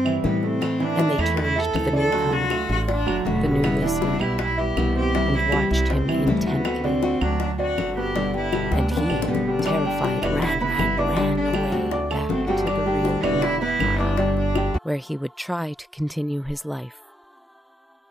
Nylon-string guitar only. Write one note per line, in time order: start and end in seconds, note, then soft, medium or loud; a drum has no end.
0.05 0.24 G3 soft
0.05 0.24 C4 soft
0.05 0.23 E4 medium
0.24 0.61 C3 medium
0.24 0.60 E3 medium
0.24 0.62 G3 medium
0.24 0.61 C4 medium
0.24 0.61 E4 medium
0.61 0.80 E3 medium
0.61 0.80 A3 medium
0.61 0.79 C4 medium
0.61 0.79 E4 medium
0.80 0.98 A3 soft
0.80 0.99 C4 soft
0.80 0.99 E4 medium
0.99 1.18 E3 medium
0.99 1.18 A3 medium
0.99 1.18 C4 medium
0.99 1.17 E4 medium
1.18 1.36 A3 soft
1.18 1.36 C4 soft
1.18 1.36 E4 soft
1.37 muted nylon-string guitar stroke medium
1.56 1.74 A3 soft
1.56 1.74 C4 soft
1.56 1.74 E4 medium
1.74 2.11 E3 medium
1.74 2.11 A3 medium
1.74 2.12 C4 medium
1.74 2.13 E4 medium
2.12 2.31 D3 medium
2.12 2.31 A3 medium
2.12 2.30 D4 medium
2.12 2.29 F#4 medium
2.30 2.49 A3 soft
2.30 2.49 D4 soft
2.30 2.49 F#4 soft
2.49 2.68 D3 medium
2.49 2.69 A3 medium
2.49 2.68 D4 medium
2.49 2.67 F#4 medium
2.68 2.87 A3 soft
2.68 2.87 D4 soft
2.68 2.87 F#4 soft
2.87 muted nylon-string guitar stroke medium
3.06 3.24 A3 soft
3.06 3.25 D4 soft
3.06 3.25 F#4 medium
3.25 3.62 D3 medium
3.25 3.63 A3 medium
3.25 3.63 D4 medium
3.25 3.63 F#4 medium
3.63 3.81 B2 medium
3.63 3.82 E3 medium
3.63 3.82 G3 medium
3.63 3.82 B3 medium
3.63 3.81 E4 medium
3.82 4.00 G3 soft
3.82 4.01 B3 soft
3.82 4.00 E4 soft
4.01 4.19 B2 medium
4.01 4.19 E3 medium
4.01 4.20 G3 medium
4.01 4.19 B3 medium
4.01 4.18 E4 medium
4.19 4.37 G3 soft
4.19 4.37 B3 soft
4.19 4.37 E4 soft
4.38 muted nylon-string guitar stroke medium
4.58 4.76 G3 soft
4.58 4.76 B3 soft
4.58 4.76 E4 soft
4.77 5.14 B2 medium
4.77 5.13 E3 medium
4.77 5.14 G3 medium
4.77 5.14 B3 medium
4.77 5.14 E4 medium
5.14 5.32 C3 medium
5.14 5.33 E3 medium
5.14 5.33 G3 medium
5.14 5.33 C4 medium
5.14 5.32 E4 medium
5.34 5.51 G3 soft
5.34 5.52 C4 soft
5.34 5.51 E4 soft
5.52 5.70 C3 medium
5.52 5.70 E3 medium
5.52 5.70 G3 medium
5.52 5.71 C4 medium
5.52 5.70 E4 medium
5.71 5.89 G3 soft
5.71 5.90 C4 soft
5.71 5.89 E4 medium
5.90 muted nylon-string guitar stroke medium
6.09 6.27 G3 soft
6.09 6.27 C4 soft
6.09 6.27 E4 medium
6.27 6.64 C3 medium
6.27 6.64 E3 medium
6.27 6.64 G3 medium
6.27 6.64 C4 medium
6.27 6.65 E4 medium
6.64 6.83 D3 medium
6.64 6.83 A3 medium
6.64 6.83 C4 medium
6.64 6.82 F#4 medium
6.84 7.01 A3 soft
6.84 7.02 C4 soft
6.84 7.02 F#4 medium
7.02 7.20 D3 medium
7.02 7.21 A3 medium
7.02 7.20 C4 medium
7.02 7.19 F#4 medium
7.21 7.39 A3 soft
7.21 7.39 C4 soft
7.21 7.39 F#4 medium
7.39 muted nylon-string guitar stroke medium
7.58 7.77 A3 soft
7.58 7.77 C4 soft
7.58 7.77 F#4 medium
7.77 8.14 D3 medium
7.77 8.15 A3 medium
7.77 8.15 C4 medium
7.77 8.15 F#4 medium
8.14 8.33 B2 medium
8.14 8.33 D3 medium
8.14 8.34 G3 medium
8.14 8.33 B3 medium
8.14 8.32 G4 medium
8.33 8.52 G3 soft
8.33 8.52 B3 soft
8.33 8.52 G4 medium
8.52 8.71 B2 medium
8.52 8.71 D3 medium
8.52 8.71 G3 medium
8.52 8.71 B3 medium
8.52 8.70 G4 medium
8.71 8.89 G3 soft
8.71 8.89 B3 soft
8.71 8.90 G4 medium
8.90 muted nylon-string guitar stroke medium
9.09 9.27 G3 soft
9.09 9.28 B3 soft
9.09 9.27 G4 medium
9.27 9.65 B2 medium
9.27 9.63 D3 medium
9.27 9.65 G3 medium
9.27 9.66 B3 medium
9.27 9.65 G4 medium
9.65 10.01 D3 medium
9.65 10.02 G3 medium
9.65 10.02 D4 medium
9.65 10.03 G4 medium
10.02 10.21 D3 soft
10.02 10.21 G3 medium
10.02 10.22 D4 soft
10.02 10.21 G4 medium
10.22 10.59 D3 medium
10.22 10.60 G3 medium
10.22 10.59 B3 medium
10.22 10.59 E4 medium
10.60 muted nylon-string guitar stroke medium
10.79 10.97 D3 medium
10.79 10.97 G3 soft
10.79 10.97 B3 medium
10.79 10.96 E4 medium
10.97 11.15 D3 medium
10.97 11.16 G3 medium
10.97 11.16 B3 medium
10.97 11.16 E4 medium
11.16 11.52 D3 medium
11.16 11.53 G3 medium
11.16 11.53 D4 medium
11.16 11.54 G4 medium
11.54 11.72 D3 soft
11.54 11.72 G3 soft
11.54 11.72 D4 medium
11.54 11.71 G4 medium
11.72 12.09 A3 medium
11.72 12.09 C4 medium
11.72 12.09 F#4 medium
12.10 muted nylon-string guitar stroke medium
12.29 12.47 D3 medium
12.29 12.48 A3 soft
12.29 12.47 C4 medium
12.29 12.46 F#4 medium
12.47 12.66 A3 medium
12.47 12.67 C4 medium
12.47 12.66 F#4 medium
12.66 13.03 D3 medium
12.66 13.04 G3 medium
12.66 13.04 D4 medium
12.66 13.04 G4 medium
13.04 13.23 D3 medium
13.04 13.23 G3 soft
13.04 13.23 D4 medium
13.04 13.23 G4 medium
13.23 13.60 D3 medium
13.23 13.60 G3 medium
13.23 13.61 B3 medium
13.23 13.60 E4 medium
13.61 muted nylon-string guitar stroke medium
13.80 13.98 D3 medium
13.80 13.98 G3 medium
13.80 13.98 B3 medium
13.80 13.98 E4 medium
13.99 14.16 D3 medium
13.99 14.16 G3 medium
13.99 14.17 B3 medium
13.99 14.17 E4 medium
14.17 14.53 D3 medium
14.17 14.54 G3 medium
14.17 14.54 D4 medium
14.17 14.55 G4 medium
14.55 14.73 D3 soft
14.55 14.73 G3 soft
14.55 14.74 D4 medium
14.55 14.74 G4 soft
14.74 14.79 A3 medium
14.74 14.79 C4 medium
14.74 14.79 F#4 medium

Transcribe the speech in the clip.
And they turned to the newcomer, the new listener, and watched him intently and he, terrified, ran, ran, ran away back to the real world, where he would try to continue his life,